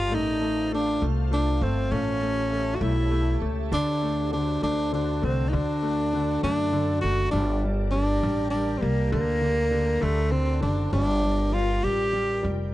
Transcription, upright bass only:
0.00 0.11 G1 medium
0.11 0.97 A1 loud
1.02 1.58 C2 loud
1.61 1.89 G1 loud
1.92 2.77 A1 loud
2.81 3.37 B1 loud
3.41 3.69 C#2 medium
3.72 4.58 D2 loud
4.63 5.19 D2 medium
5.23 5.51 C2 medium
5.53 6.39 D2 loud
6.43 7.00 F#2 loud
7.03 7.31 F#1 medium
7.33 8.19 G1 loud
8.23 8.79 A1 loud
8.82 9.10 C2 medium
9.12 9.98 D2 loud
10.03 10.59 D2 loud
10.63 10.90 F#1 loud
10.93 11.79 G1 loud
11.84 12.40 A1 medium
12.44 12.72 F1 loud

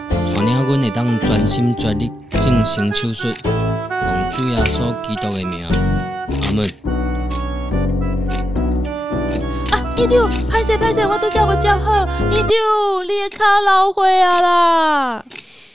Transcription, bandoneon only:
0.00 1.47 D4 medium
0.00 1.47 D5 medium
2.35 2.74 E4 medium
2.35 2.78 E5 loud
2.77 2.83 F#4 medium
2.77 2.83 F#5 medium
2.91 3.04 G#4 medium
2.91 3.03 G#5 loud
3.19 3.32 F#4 medium
3.19 3.31 F#5 medium
3.47 3.86 E4 medium
3.47 3.86 E5 loud
3.90 4.28 F#4 medium
3.90 4.33 F#5 loud
4.33 4.58 E4 medium
4.33 4.58 E5 medium
4.60 4.66 F#4 medium
4.60 4.66 F#5 loud
4.74 5.12 E4 medium
4.74 5.12 E5 medium
5.16 5.28 F#4 medium
5.16 5.28 F#5 medium
5.43 5.55 E4 medium
5.43 5.56 E5 medium
5.71 6.24 F#4 medium
5.71 6.24 F#5 medium
6.87 7.26 F#4 medium
6.87 7.26 F#5 medium
7.30 7.69 C#4 medium
7.30 7.69 C#5 medium
7.72 7.84 D4 medium
7.72 7.85 D5 medium
8.01 8.13 E4 medium
8.01 8.13 E5 medium
8.28 8.41 F#4 medium
8.28 8.41 F#5 medium
8.57 8.69 E4 medium
8.57 8.69 E5 medium
8.85 9.37 D4 medium
8.85 9.37 D5 medium
9.41 9.67 C#4 medium
9.41 9.67 C#5 medium
9.69 9.82 B3 medium
9.69 9.83 B4 medium
9.84 10.10 E4 medium
9.84 10.10 E5 medium
10.11 10.18 C#4 medium
10.11 10.17 C#5 medium
10.24 10.38 B3 medium
10.24 10.37 B4 medium
10.53 10.92 D4 medium
10.53 10.96 D5 medium
10.95 11.08 E4 medium
10.95 11.09 E5 medium
11.09 11.61 F4 medium
11.09 11.66 F5 loud
11.65 11.78 F#4 medium
11.65 11.77 F#5 medium
11.93 11.99 G#4 medium
11.93 11.99 G#5 loud
12.06 12.45 F4 medium
12.06 12.49 F5 medium

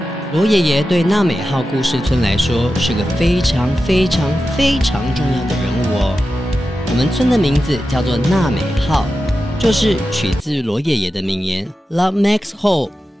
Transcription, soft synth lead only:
0.00 1.36 C#5 medium
2.41 3.11 B4 medium
3.10 3.45 C#5 loud
3.43 4.13 D#5 loud
4.12 4.81 E5 loud
4.82 5.53 F#5 loud
5.51 6.22 D#5 loud
6.20 7.23 B4 medium
7.92 8.61 B4 loud
8.60 8.97 C#5 loud
8.95 9.64 D#5 loud
9.63 9.81 C#5 loud
9.80 10.29 B4 loud
10.30 10.40 A4 loud

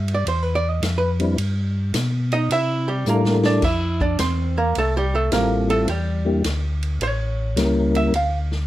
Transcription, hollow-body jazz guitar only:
0.00 0.14 E5 medium
0.14 0.25 D5 medium
0.28 0.43 C5 medium
0.43 0.62 B4 medium
0.55 0.69 D5 loud
0.69 0.83 D#5 medium
0.83 1.01 E5 loud
0.98 1.10 B4 medium
2.33 2.51 D#4 medium
2.33 2.51 D#5 medium
2.52 2.89 E4 medium
2.52 2.88 E5 loud
2.88 3.06 G3 medium
2.88 3.06 G4 medium
3.09 3.45 A#3 medium
3.09 3.45 A#4 medium
3.45 3.63 D4 medium
3.45 3.63 D5 medium
3.64 4.01 E4 medium
3.64 4.00 E5 loud
4.01 4.19 D4 medium
4.01 4.19 D5 medium
4.20 4.57 C4 medium
4.20 4.56 C5 medium
4.57 4.75 A#3 medium
4.57 4.75 A#4 medium
4.78 4.96 A3 medium
4.78 4.95 A4 loud
4.97 5.14 G3 medium
4.97 5.14 G4 medium
5.15 5.32 A3 medium
5.15 5.32 A4 medium
5.33 5.69 A#3 medium
5.33 5.69 A#4 medium
5.70 5.88 A3 medium
5.70 5.88 A4 medium
5.89 6.42 G3 medium
5.89 6.41 G4 medium
7.03 7.92 C#5 medium
7.97 8.14 E5 loud
8.15 8.38 F5 loud

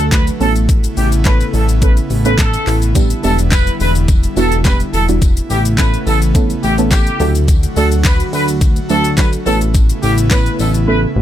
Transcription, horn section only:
0.12 0.23 B4 medium
0.41 0.52 A4 medium
0.97 1.08 G4 medium
1.26 1.46 B4 medium
1.54 1.65 A4 medium
1.82 1.93 B4 medium
2.25 2.35 B4 medium
2.39 2.79 A4 loud
3.24 3.35 A4 medium
3.52 3.73 B4 medium
3.80 3.91 B4 medium
4.37 4.58 A4 medium
4.65 4.76 B4 medium
4.93 5.04 A4 medium
5.50 5.61 G4 medium
5.79 5.99 B4 medium
6.07 6.18 A4 medium
6.63 6.74 G4 medium
6.92 7.32 G4 medium
7.76 7.87 A4 medium
8.05 8.26 B4 medium
8.33 8.44 B4 medium
8.90 9.11 A4 medium
9.18 9.29 B4 medium
9.46 9.57 A4 medium
10.03 10.14 G4 medium
10.31 10.52 B4 medium
10.59 10.71 A4 medium
10.88 10.99 B4 medium

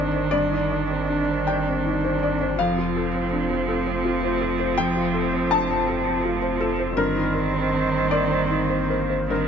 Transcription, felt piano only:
0.00 0.28 G2 medium
0.00 0.35 C4 soft
0.00 0.34 D4 soft
0.00 0.35 D#4 soft
0.00 0.14 C5 medium
0.00 0.31 D5 medium
0.14 0.44 C5 medium
0.31 2.56 G2 medium
0.31 0.70 D5 loud
0.52 0.82 D#4 soft
0.71 1.01 D5 medium
0.91 1.21 C4 soft
1.10 1.29 D4 soft
1.29 1.59 C4 medium
1.47 1.78 D5 medium
1.47 2.18 G5 medium
1.68 1.97 C4 medium
1.86 2.15 D#4 medium
2.04 2.34 C5 medium
2.23 2.52 D5 medium
2.41 2.59 C5 medium
2.59 4.74 F2 medium
2.59 4.74 F5 loud
2.78 3.07 F4 medium
2.96 3.25 A4 medium
3.14 3.43 C4 medium
3.32 3.50 D4 medium
3.50 3.79 C4 medium
3.69 3.98 A4 medium
3.87 4.16 C4 medium
4.05 4.34 F4 medium
4.23 4.53 C5 medium
4.41 4.70 A4 medium
4.59 4.89 C5 medium
4.78 6.93 F2 medium
4.78 5.47 G5 loud
4.96 5.25 F4 medium
5.14 5.43 A4 medium
5.32 5.62 C4 medium
5.51 5.69 D4 medium
5.51 6.57 A5 loud
5.69 5.98 C4 medium
5.88 6.17 A4 medium
6.06 6.35 C4 medium
6.24 6.54 F4 medium
6.42 6.71 C5 medium
6.60 6.95 A4 medium
6.79 6.97 C5 medium
6.97 9.25 G2 medium
6.97 7.32 A#4 loud
7.16 7.46 D#4 medium
7.34 7.64 A#4 medium
7.53 7.84 C4 soft
7.72 7.92 D4 soft
7.92 8.23 C4 medium
8.11 8.42 A#4 medium
8.11 8.85 D5 loud
8.31 8.62 C4 medium
8.50 8.81 D#4 medium
8.70 8.89 C5 medium
8.90 9.21 A#4 medium
8.90 9.08 C5 medium
9.10 9.42 C5 soft
9.30 9.48 G2 medium
9.30 9.48 A#4 medium

